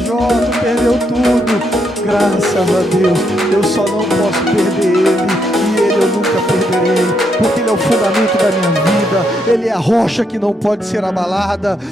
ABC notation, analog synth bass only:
X:1
M:4/4
L:1/16
Q:1/4=126
K:B
V:1 name="Analog synth bass" clef=bass
z B,,, B,,, B,,, z2 B,,, B,,, z B,,, B,,, F,,, z2 B,,, B,,, | z G,,, G,,, G,,, z2 G,,, G,,, z G,,, G,,, G,, z2 G,,, G,,, | z E,,, E,,, E,,, z2 E,,, E,,, z E,,, E,,, E,, z2 E,,, E,,, | z B,,, B,,, B,,, z2 B,,, B,,, z B,,, B,,, F,,, z2 B,,, B,,, |
z B,,, B,,, B,,, z2 B,,, B,,, z B,,, B,,, F,,, z4 |]